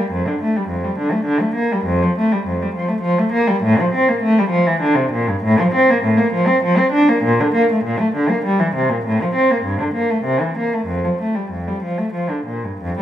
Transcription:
0.00 0.11 G3 medium
0.11 0.25 F2 medium
0.27 0.40 D3 medium
0.42 0.55 A3 medium
0.56 0.69 G3 medium
0.68 0.83 F2 medium
0.84 0.98 G3 medium
0.98 1.12 D3 medium
1.12 1.26 A3 medium
1.25 1.40 D3 medium
1.40 1.56 A3 medium
1.55 1.70 A#3 medium
1.72 1.87 G3 medium
1.85 2.01 F2 medium
2.03 2.17 F3 medium
2.18 2.32 A3 medium
2.32 2.46 G3 medium
2.46 2.61 F2 medium
2.62 2.76 G3 medium
2.75 2.90 F3 medium
2.88 3.04 A3 medium
3.01 3.18 F3 medium
3.18 3.34 A3 medium
3.32 3.48 A#3 medium
3.48 3.63 G3 medium
3.63 3.78 A2 medium
3.80 3.94 F3 medium
3.94 4.08 C4 medium
4.08 4.23 A#3 medium
4.23 4.37 A3 medium
4.38 4.53 G3 medium
4.50 4.65 F3 medium
4.66 4.81 E3 medium
4.81 4.96 D3 medium
4.95 5.11 C3 medium
5.12 5.27 A#2 medium
5.27 5.43 G2 medium
5.43 5.58 A2 medium
5.59 5.73 F3 medium
5.74 5.88 C4 medium
5.90 6.03 A#3 medium
6.03 6.17 A2 medium
6.17 6.32 A#3 medium
6.33 6.47 F3 medium
6.47 6.62 C4 medium
6.63 6.77 F3 medium
6.77 6.92 C4 medium
6.91 7.06 D4 medium
7.08 7.22 A#3 medium
7.23 7.37 A#2 medium
7.40 7.53 D3 medium
7.54 7.67 A#3 medium
7.72 7.84 A3 medium
7.84 7.97 A#2 medium
7.99 8.12 A3 medium
8.15 8.27 D3 medium
8.29 8.42 A#3 medium
8.44 8.57 G3 medium
8.59 8.72 E3 medium
8.75 8.88 C3 medium
8.89 9.04 A#2 medium
9.06 9.19 A2 medium
9.22 9.36 F3 medium
9.35 9.49 C4 medium
9.50 9.65 A#3 medium
9.63 9.78 G2 medium
9.80 9.95 D3 medium
9.94 10.09 A#3 medium
10.10 10.25 A3 medium
10.24 10.40 C3 medium
10.40 10.56 E3 medium
10.58 10.73 A#3 medium
10.73 10.89 A3 medium
10.86 11.03 F2 medium
11.04 11.20 F3 medium
11.21 11.37 A3 medium
11.35 11.52 G3 soft
11.51 11.67 F2 soft
11.67 11.84 G3 soft
11.83 11.99 F3 medium
11.98 12.15 A3 medium
12.13 12.30 F3 medium
12.30 12.47 D3 soft
12.47 12.63 A#2 soft
12.64 12.80 G2 medium
12.82 12.97 F2 medium

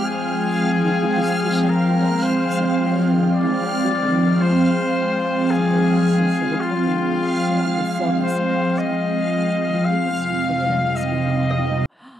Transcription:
0.00 9.86 F3 medium
0.00 9.86 G#3 medium
0.00 11.18 C4 medium
0.00 9.85 F5 medium
0.00 11.13 G5 medium
0.00 9.85 F6 medium
0.05 1.71 G#4 loud
1.69 2.25 A#4 medium
2.23 3.05 C5 medium
3.34 4.43 D5 loud
4.41 5.52 C5 loud
5.50 6.62 G#4 medium
6.60 7.96 F4 loud
8.23 8.80 C5 medium
8.78 9.87 D#5 loud
9.84 11.86 F2 medium
9.84 10.98 F5 loud
9.84 11.86 F5 medium
9.84 11.86 F6 medium
9.98 11.86 C3 medium
10.15 11.86 G3 medium
10.28 11.86 D#4 medium
10.96 11.86 D#5 loud
11.51 11.86 D#5 medium

